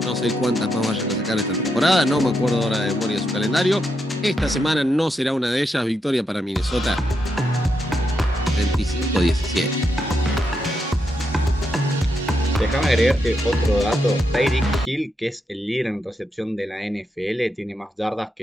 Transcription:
Already playing: string machine C#3 F#3 B3 D#4, fm electric piano G#3 B3 C#4 D#4 F#4
0.01 shaker
0.16 shaker
0.29 shaker
0.43 shaker
0.56 shaker
0.71 shaker
0.83 shaker
0.99 shaker
1.10 shaker
1.25 shaker
1.38 shaker
1.54 shaker
1.64 fm electric piano G#3 B3 C#4 D#4 F4, shaker
1.80 shaker
1.92 shaker
2.07 shaker
2.16 fm electric piano C#3 G#3 A#3, string machine A#3, shaker
2.21 fm electric piano C#4 D#4 F#4
2.34 shaker
2.47 shaker
2.61 shaker
2.74 shaker
2.89 shaker
3.01 shaker
3.17 shaker
3.28 shaker
3.43 shaker
3.56 shaker
3.72 shaker
3.83 shaker
3.98 shaker
4.10 shaker
4.25 shaker
4.38 kick, snare
6.56 log drum bass B1, string machine D#3 G#3 B3 F#4, kick, crash, low conga, shaker
6.71 shaker
6.83 low bongo, shaker
6.98 log drum bass B1, cross-stick, shaker
7.10 kick, high bongo, shaker
7.25 high bongo, shaker
7.38 log drum bass B2, cross-stick, shaker
7.54 shaker
7.65 kick, low conga, shaker
7.79 shaker
7.92 log drum bass B1, cross-stick, high bongo, low bongo, shaker
8.08 shaker
8.20 log drum bass B1, kick, clap, high bongo, low bongo, shaker
8.35 shaker
8.46 log drum bass C#2, string machine D#3 B3 C#4, open hi-hat, low conga, shaker
8.61 shaker
8.74 log drum bass C#2, kick, low conga, shaker
8.89 shaker
9.02 low bongo, shaker
9.16 log drum bass C#2, cross-stick, shaker
9.28 kick, high bongo, shaker
9.44 high bongo, shaker
9.56 log drum bass C#3, shaker
9.72 shaker
9.83 kick, low conga, shaker
9.97 cross-stick, shaker
10.11 log drum bass C#2, high bongo, low bongo, shaker
10.26 snare, shaker
10.38 kick, clap, high bongo, low bongo, shaker
10.53 cross-stick, shaker
10.65 open hi-hat, low conga, shaker
10.79 shaker
10.92 log drum bass C#2, string machine A#3, kick, low conga, shaker
11.07 shaker
11.20 low bongo, shaker
11.34 log drum bass C#2, cross-stick, shaker
11.47 kick, high bongo, shaker
11.62 high bongo, shaker
11.74 log drum bass C#3, cross-stick, shaker
11.90 shaker
12.01 kick, low conga, shaker
12.16 shaker
12.28 log drum bass C#2, cross-stick, high bongo, low bongo, shaker
12.44 shaker
12.56 log drum bass C#2, kick, clap, high bongo, low bongo, shaker
12.71 shaker
12.83 log drum bass D#2, open hi-hat, low conga, shaker
12.97 shaker
13.10 log drum bass C#2, string machine G#4, kick, low conga, shaker
13.25 shaker
13.38 low bongo, shaker
13.52 log drum bass C#2, cross-stick, shaker
13.65 kick, high bongo, shaker
13.80 high bongo, shaker
13.92 log drum bass C#3, shaker
14.08 shaker
14.19 kick, low conga, shaker
14.34 cross-stick, shaker
14.47 log drum bass C#2, cross-stick, high bongo, low bongo, shaker
14.62 snare, shaker
14.74 kick, clap, high bongo, low bongo, shaker

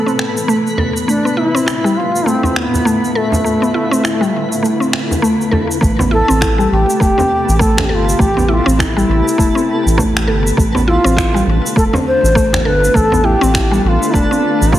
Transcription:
Already playing: ambient pad A2 C3 E3 B3, synth texture B3 B4, bansuri A4
0.06 synth pluck C4, shaker
0.19 finger snap
0.37 shaker
0.48 synth pluck A3, shaker
0.67 shaker
0.77 synth pluck A4, frame drum
0.97 shaker
1.08 ambient pad D3 A3 E4 F4, synth pluck A3, bansuri D4, shaker
1.25 synth pluck B3, shaker
1.37 synth pluck E4, bansuri E4
1.55 synth pluck C4, shaker
1.67 synth pluck E4, finger snap, shaker
1.84 synth pluck G3, shaker
1.97 bansuri F4
2.16 shaker
2.26 synth pluck A3, bansuri C4, shaker
2.43 synth pluck C4, frame drum, shaker
2.56 bansuri B3, finger snap
2.74 frame drum, shaker
2.85 synth pluck A3, shaker
3.04 shaker
3.15 bansuri A3, synth pluck A4
3.32 frame drum, shaker
3.44 synth pluck A3, shaker
3.62 synth pluck B3, shaker
3.74 synth pluck E4
3.91 synth pluck C4, shaker
4.04 synth pluck E4, finger snap, shaker
4.21 synth pluck G3, shaker
4.52 shaker
4.63 synth pluck A3, shaker
4.80 synth pluck C4, shaker
4.93 finger snap
5.11 frame drum, shaker
5.22 synth pluck A3, shaker
5.41 shaker
5.51 synth pluck A4, frame drum
5.71 shaker
5.81 analog synth bass A1, ambient pad C3 A3 G4, synth pluck A3, synth texture B3 A4, kick, shaker
5.99 synth pluck B3, frame drum, shaker
6.11 synth pluck E4, bansuri A4
6.28 analog synth bass A1, synth pluck C4, shaker
6.41 synth pluck E4, finger snap, kick, shaker
6.58 synth pluck G3, shaker
6.71 analog synth bass A1, bansuri G4
6.90 shaker
7.00 analog synth bass E1, synth pluck A3, bansuri G4, kick, shaker
7.18 synth pluck C4, frame drum, shaker
7.48 analog synth bass A1, shaker
7.59 synth pluck A3, bansuri A4, kick, shaker
7.77 finger snap, frame drum, shaker
7.84 bansuri G4
7.89 analog synth bass G1, bansuri G4, synth pluck A4
7.95 bansuri F4
8.09 shaker
8.19 analog synth bass A1, synth pluck A3, bansuri G4, kick, shaker
8.37 synth pluck B3, frame drum, shaker
8.48 synth pluck E4, bansuri G4
8.54 bansuri F4
8.66 analog synth bass A1, synth pluck C4, shaker
8.78 bansuri E4, synth pluck E4, finger snap, kick, shaker
8.97 synth pluck G3, shaker
9.08 analog synth bass A1
9.28 shaker
9.38 analog synth bass E1, synth pluck A3, kick, shaker
9.55 synth pluck C4, shaker
9.86 analog synth bass A1, shaker
9.98 synth pluck A3, kick, frame drum, shaker
10.17 finger snap, shaker
10.28 analog synth bass G1, synth pluck A4
10.47 shaker
10.57 analog synth bass A1, ambient pad D3 A3 D4 F4, synth pluck A3, kick, shaker
10.75 synth pluck B3, frame drum, shaker
10.87 synth pluck E4, bansuri F4
11.04 analog synth bass A1, synth pluck C4, shaker
11.17 synth pluck E4, finger snap, kick, shaker
11.34 synth pluck G3, shaker
11.46 analog synth bass A1
11.66 shaker
11.76 analog synth bass E1, synth pluck A3, bansuri A4, kick, shaker
11.93 synth pluck C4, frame drum, shaker
12.07 bansuri C5
12.23 analog synth bass A1, shaker
12.35 synth pluck A3, kick, shaker
12.53 finger snap, frame drum, shaker
12.65 analog synth bass G1, synth pluck A4, bansuri B4
12.84 shaker
12.94 analog synth bass A1, synth pluck A3, bansuri A4, kick, shaker
13.12 synth pluck B3, frame drum, shaker
13.24 synth pluck E4, bansuri G4
13.41 analog synth bass A1, synth pluck C4, shaker
13.54 synth pluck E4, finger snap, kick, shaker
13.71 synth pluck G3, shaker
13.84 analog synth bass A1, bansuri G4
13.88 bansuri F4
14.03 shaker
14.14 analog synth bass E1, synth pluck A3, bansuri D4, kick, shaker
14.31 synth pluck C4, shaker
14.61 analog synth bass A1, shaker
14.72 synth pluck A3, bansuri F4, kick, frame drum, shaker

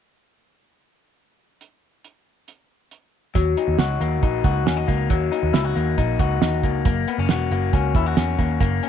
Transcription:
1.61 closed hi-hat
2.04 closed hi-hat
2.48 closed hi-hat
2.91 closed hi-hat
3.35 picked electric bass D#2, clean electric guitar F#3, kick, closed hi-hat
3.57 clean electric guitar D#4, closed hi-hat
3.68 picked electric bass D#2
3.78 picked electric bass C#2, clean electric guitar F#4, snare, closed hi-hat
4.01 picked electric bass D#2, clean electric guitar A#3, closed hi-hat
4.23 picked electric bass A#1, clean electric guitar D#4, kick, closed hi-hat
4.44 picked electric bass C#2, clean electric guitar F#4, kick, closed hi-hat
4.66 picked electric bass D#2, clean electric guitar C#4, snare, closed hi-hat
4.77 clean electric guitar D#4
4.88 picked electric bass C#2, clean electric guitar A#3, kick, closed hi-hat
5.10 picked electric bass D#2, clean electric guitar F#3, kick, closed hi-hat
5.32 clean electric guitar D#4, closed hi-hat
5.43 picked electric bass D#2
5.53 picked electric bass C#2, clean electric guitar E4, snare, closed hi-hat
5.65 clean electric guitar F#4
5.76 picked electric bass D#2, clean electric guitar A#3, closed hi-hat
5.98 picked electric bass A#1, clean electric guitar D#4, kick, closed hi-hat
6.19 picked electric bass C#2, clean electric guitar F#4, kick, closed hi-hat
6.42 picked electric bass D#2, clean electric guitar D#4, snare, closed hi-hat
6.63 picked electric bass C#2, clean electric guitar A#3, kick, closed hi-hat
6.85 picked electric bass F#1, clean electric guitar A#3, kick, closed hi-hat
7.08 clean electric guitar B3, closed hi-hat
7.18 picked electric bass F#1, clean electric guitar C#4
7.29 picked electric bass E1, clean electric guitar F#4, snare, closed hi-hat
7.51 picked electric bass F#1, clean electric guitar A#3, closed hi-hat
7.73 picked electric bass C#2, clean electric guitar C#4, kick, closed hi-hat
7.95 picked electric bass D#2, clean electric guitar E4, kick, closed hi-hat
8.06 clean electric guitar F#4
8.17 picked electric bass E2, clean electric guitar C#4, snare, closed hi-hat
8.39 picked electric bass D#2, clean electric guitar A#3, kick, closed hi-hat
8.61 picked electric bass F#1, clean electric guitar A#3, kick, closed hi-hat
8.83 clean electric guitar C#4, closed hi-hat

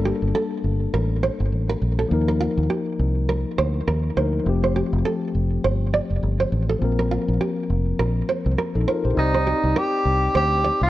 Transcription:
Already playing: fingered electric bass G1, tine electric piano G3 A#3 D4 A4
0.05 nylon-string guitar G4
0.22 fingered electric bass G1
0.35 nylon-string guitar A4
0.64 fingered electric bass G1
0.94 fingered electric bass A1, nylon-string guitar A#4
1.23 nylon-string guitar C5
1.40 fingered electric bass G1
1.52 fingered electric bass A1
1.70 nylon-string guitar A#4
1.82 fingered electric bass A#1
1.99 nylon-string guitar A4
2.09 fingered electric bass D#2, tine electric piano F3 A#3 D#4
2.14 tine electric piano A#4
2.28 nylon-string guitar A#4
2.41 nylon-string guitar F4
2.58 fingered electric bass D#2
2.70 nylon-string guitar G4
2.99 fingered electric bass C2
3.29 nylon-string guitar A#4
3.58 fingered electric bass D2, nylon-string guitar C5
3.88 fingered electric bass D#2, nylon-string guitar A#4
4.16 fingered electric bass D2, tine electric piano F3 A#3 D#4 A#4, nylon-string guitar C5
4.44 fingered electric bass F1, tine electric piano F3 A3 C4
4.49 tine electric piano G4
4.64 nylon-string guitar C5
4.76 nylon-string guitar G4
4.93 fingered electric bass F1
5.05 nylon-string guitar A4
5.35 fingered electric bass F1
5.64 fingered electric bass G1, nylon-string guitar C5
5.94 nylon-string guitar D5
6.10 fingered electric bass F1
6.23 fingered electric bass G1
6.40 nylon-string guitar C5
6.52 fingered electric bass A1
6.69 nylon-string guitar A4
6.79 fingered electric bass A#1, tine electric piano F3 A#3 C4
6.84 tine electric piano A#4
6.99 nylon-string guitar A#4
7.11 nylon-string guitar F4
7.28 fingered electric bass A#1
7.41 nylon-string guitar G4
7.70 fingered electric bass F1
7.99 fingered electric bass A#1, nylon-string guitar A#4
8.29 nylon-string guitar C5
8.46 fingered electric bass C2
8.58 nylon-string guitar A#4
8.75 fingered electric bass A#1, tine electric piano D#4 A4
8.88 tine electric piano F4 A#4, nylon-string guitar C5
9.05 fingered electric bass A#1, tine electric piano G4 C5
9.15 fingered electric bass C2, tine electric piano C4 D#4 D5, tenor saxophone D#4
9.20 tine electric piano G4
9.34 nylon-string guitar C5
9.47 nylon-string guitar G4
9.63 fingered electric bass C2
9.76 tenor saxophone G4, nylon-string guitar A#4
10.05 fingered electric bass C2
10.35 fingered electric bass D2, tenor saxophone G4, nylon-string guitar C5
10.64 nylon-string guitar D5
10.81 fingered electric bass C2, tenor saxophone F4

